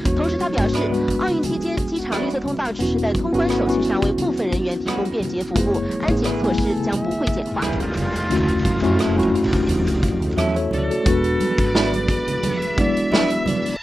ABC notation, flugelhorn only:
X:1
M:4/4
L:1/16
Q:"Swing 16ths" 1/4=87
K:Emix
V:1 name="Flugelhorn"
c4 B4 G3 F3 z2 | z16 | c4 B2 A2 e4 z4 | z12 e2 d2 |
B6 B4 d2 e2 d2 |]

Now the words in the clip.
同时，他表示，奥运期间机场绿色通道只是在通关手续上为部分人员提供便捷服务，安检措施将不会简化。